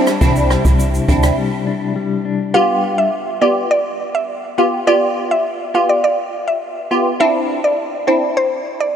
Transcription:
0.00 0.50 G3 medium
0.00 0.13 C4 medium
0.00 0.13 D4 medium
0.00 1.08 D4 medium
0.00 0.13 E4 medium
0.00 0.78 E4 medium
0.07 cross-stick medium
0.07 shaker medium
0.21 0.57 C2 loud
0.21 2.54 C3 medium
0.21 1.02 C4 medium
0.21 1.02 D4 medium
0.21 1.02 E4 loud
0.21 kick loud
0.21 shaker medium
0.36 shaker medium
0.50 1.37 G3 medium
0.50 cross-stick medium
0.50 closed hi-hat medium
0.50 shaker medium
0.65 1.00 C2 medium
0.65 kick medium
0.65 shaker medium
0.79 2.60 E4 medium
0.79 shaker medium
0.94 shaker soft
0.94 shaker medium
1.08 1.32 D2 medium
1.08 1.35 C4 medium
1.08 1.66 D4 medium
1.08 1.35 D4 medium
1.08 1.36 E4 medium
1.08 kick medium
1.08 closed hi-hat medium
1.08 shaker medium
1.23 cross-stick loud
1.23 shaker medium
1.38 1.96 G3 medium
1.67 2.25 D4 medium
1.96 3.10 G3 medium
2.25 3.10 D4 medium
2.54 3.35 B3 loud
2.54 3.35 F4 medium
2.54 3.35 G4 loud
2.54 2.75 F5 loud
2.98 3.08 E5 medium
3.41 3.68 B3 medium
3.41 3.68 F4 medium
3.41 3.69 G4 medium
3.41 3.52 D5 medium
3.71 3.81 D5 medium
4.15 4.25 E5 medium
4.58 4.79 B3 medium
4.58 4.79 F4 medium
4.58 4.79 G4 medium
4.58 4.68 F5 medium
4.87 5.68 B3 loud
4.87 5.68 F4 medium
4.87 5.68 G4 loud
4.87 5.08 D5 loud
5.31 5.41 E5 medium
5.74 6.01 B3 medium
5.74 6.01 F4 medium
5.74 6.02 G4 medium
5.74 5.85 F5 medium
5.89 6.00 D5 medium
6.04 6.14 D5 medium
6.48 6.58 E5 medium
6.91 7.12 B3 medium
6.91 7.12 F4 medium
6.91 7.12 G4 medium
7.20 8.00 C4 loud
7.20 8.01 D4 medium
7.20 8.01 E4 loud
7.20 7.41 E5 loud
7.64 7.74 D5 medium
8.07 8.34 C4 medium
8.07 8.34 D4 medium
8.07 8.35 E4 medium
8.07 8.18 C5 medium
8.37 8.47 C5 loud
8.80 8.91 D5 medium

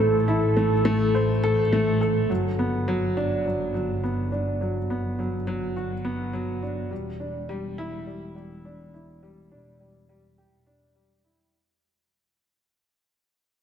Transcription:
0.00 2.27 A1 medium
0.00 0.57 A3 loud
0.00 0.28 E4 medium
0.00 1.44 A4 loud
0.00 1.72 A4 loud
0.28 0.55 E4 medium
0.57 0.73 A3 medium
0.85 1.13 A3 loud
1.14 1.31 C5 medium
1.44 1.60 A4 loud
1.73 2.00 A3 loud
2.01 2.29 A4 medium
2.30 6.89 G1 medium
2.30 2.46 F#3 medium
2.59 2.86 B3 medium
2.88 3.15 F#3 loud
3.17 3.44 D4 medium
3.46 3.73 F#3 medium
3.74 4.02 F#3 medium
4.03 4.31 B3 medium
4.32 4.59 D4 medium
4.61 4.77 F#3 medium
4.90 5.17 B3 medium
5.19 5.35 F#3 medium
5.47 5.75 F#3 loud
5.76 5.93 F#4 medium
6.05 6.32 B3 medium
6.33 6.61 F#3 medium
6.63 6.90 D4 medium
6.91 11.50 E1 medium
6.91 7.08 G3 medium
7.20 7.48 D4 medium
7.49 7.77 G3 medium
7.78 8.06 E4 medium
8.07 8.34 G3 medium
8.36 8.63 G3 medium
8.65 8.92 D4 medium
8.94 9.21 E4 medium
9.23 9.39 G3 medium
9.52 9.79 D4 medium
9.80 9.97 G3 medium
10.09 10.36 G3 medium
10.38 10.54 G4 medium
10.67 10.94 D4 medium
10.96 11.23 G3 medium
11.24 11.52 E4 medium

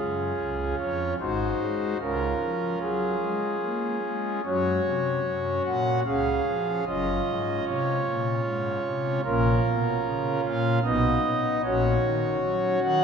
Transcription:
0.00 0.33 F#2 medium
0.00 1.16 C#4 soft
0.00 1.16 F4 soft
0.00 0.76 G#4 medium
0.39 0.74 C#2 medium
0.79 1.14 F2 medium
0.79 1.14 C#5 medium
1.20 1.54 G#1 medium
1.20 1.54 G#2 medium
1.20 1.98 D#4 soft
1.20 1.98 F#4 soft
1.20 1.98 C5 medium
1.61 1.94 G#3 medium
2.00 2.35 C#2 medium
2.00 2.34 C#3 medium
2.00 4.41 C#4 soft
2.00 4.42 F4 soft
2.00 2.79 A#4 medium
2.41 2.75 F3 medium
2.81 3.15 F#3 medium
2.81 4.41 G#4 medium
3.22 3.56 G#3 medium
3.62 3.97 A#3 medium
4.04 4.39 G#3 medium
4.45 4.80 F#2 medium
4.45 4.80 F#3 medium
4.45 6.02 C#4 soft
4.45 6.02 F#4 soft
4.45 5.63 C#5 loud
4.85 5.20 C3 medium
5.26 5.60 F#2 medium
5.66 6.00 A#2 medium
5.66 6.00 F#5 loud
6.06 6.41 C#2 medium
6.06 6.40 C#3 medium
6.06 6.84 C#4 soft
6.06 6.84 G#4 soft
6.06 6.84 F5 medium
6.46 6.80 F3 medium
6.87 7.21 F#1 medium
6.87 7.21 F#2 medium
6.87 9.21 C#4 soft
6.87 9.21 F4 soft
6.87 7.65 D#5 loud
7.27 7.61 G#2 medium
7.67 8.01 C3 medium
7.67 9.21 C#5 medium
8.06 8.40 A#2 medium
8.46 8.79 G#2 medium
8.85 9.19 C3 medium
9.24 9.59 A#1 medium
9.24 9.59 A#2 medium
9.24 10.80 C#4 soft
9.24 10.80 F4 medium
9.24 10.41 A#4 loud
9.65 9.99 B2 medium
10.05 10.39 C#3 medium
10.45 10.79 A#2 medium
10.45 10.79 F5 loud
10.84 11.18 B1 medium
10.84 11.18 B2 medium
10.84 11.22 B3 soft
10.84 11.61 D#4 medium
10.84 11.61 D#5 loud
11.24 11.58 B3 medium
11.64 11.98 A#1 medium
11.64 11.98 A#2 medium
11.64 13.04 C#4 medium
11.64 13.04 F#4 medium
11.64 12.80 C#5 loud
12.03 12.37 D#3 medium
12.44 12.78 F#3 medium
12.83 13.04 D#3 medium
12.83 13.04 F#5 loud

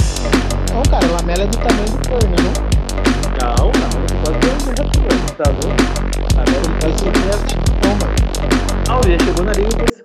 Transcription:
0.00 0.49 F#1 loud
0.16 closed hi-hat loud
0.25 cross-stick soft
0.33 snare loud
0.33 closed hi-hat medium
0.51 1.00 F#1 loud
0.51 cross-stick soft
0.51 closed hi-hat loud
0.68 closed hi-hat medium
0.85 kick loud
0.85 closed hi-hat loud
1.02 1.51 F#1 medium
1.02 snare loud
1.02 closed hi-hat medium
1.19 closed hi-hat loud
1.36 closed hi-hat medium
1.53 2.03 E1 loud
1.53 closed hi-hat loud
1.61 cross-stick soft
1.70 snare loud
1.70 closed hi-hat medium
1.87 open hi-hat medium
2.04 2.37 E1 medium
2.04 closed hi-hat medium
2.21 kick loud
2.21 closed hi-hat loud
2.38 2.71 G#1 loud
2.38 snare loud
2.38 closed hi-hat medium
2.55 cross-stick medium
2.55 closed hi-hat medium
2.72 3.22 F#1 loud
2.72 kick loud
2.72 closed hi-hat medium
2.89 closed hi-hat medium
2.98 cross-stick soft
3.06 snare loud
3.06 closed hi-hat medium
3.23 3.73 F#1 loud
3.23 cross-stick soft
3.23 closed hi-hat loud
3.40 closed hi-hat medium
3.57 kick loud
3.57 closed hi-hat medium
3.74 4.24 F#1 loud
3.74 snare loud
3.74 closed hi-hat medium
3.91 closed hi-hat medium
4.08 closed hi-hat medium
4.26 4.75 E1 medium
4.26 closed hi-hat medium
4.34 cross-stick soft
4.43 snare loud
4.43 closed hi-hat medium
4.60 open hi-hat medium
4.77 5.26 F#1 medium
4.77 closed hi-hat medium
4.94 kick loud
4.94 closed hi-hat medium
5.11 snare loud
5.11 closed hi-hat medium
5.28 cross-stick soft
5.28 closed hi-hat medium
5.45 5.95 F#1 loud
5.45 kick loud
5.45 closed hi-hat medium
5.62 closed hi-hat medium
5.70 cross-stick soft
5.79 snare loud
5.79 closed hi-hat medium
5.96 6.46 F#1 loud
5.96 cross-stick soft
5.96 closed hi-hat medium
6.13 closed hi-hat medium
6.30 kick loud
6.30 closed hi-hat medium
6.47 6.97 F#1 loud
6.47 snare loud
6.47 closed hi-hat medium
6.64 closed hi-hat medium
6.81 closed hi-hat medium
6.98 7.48 E1 loud
6.98 closed hi-hat medium
7.07 cross-stick soft
7.15 snare loud
7.15 closed hi-hat medium
7.32 open hi-hat medium
7.49 7.82 E1 medium
7.49 closed hi-hat medium
7.66 kick loud
7.66 closed hi-hat medium
7.83 8.16 G#1 loud
7.83 snare loud
7.83 closed hi-hat medium
8.00 cross-stick soft
8.00 closed hi-hat medium
8.18 8.67 F#1 loud
8.18 kick loud
8.18 closed hi-hat medium
8.35 closed hi-hat loud
8.43 cross-stick soft
8.52 snare loud
8.52 closed hi-hat medium
8.69 9.18 F#1 loud
8.69 cross-stick medium
8.69 closed hi-hat loud
8.86 closed hi-hat medium
9.03 kick loud
9.03 closed hi-hat loud
9.20 9.70 F#1 loud
9.20 snare loud
9.20 closed hi-hat medium
9.37 closed hi-hat loud
9.54 closed hi-hat medium
9.71 9.90 E1 loud
9.71 closed hi-hat loud
9.79 cross-stick soft

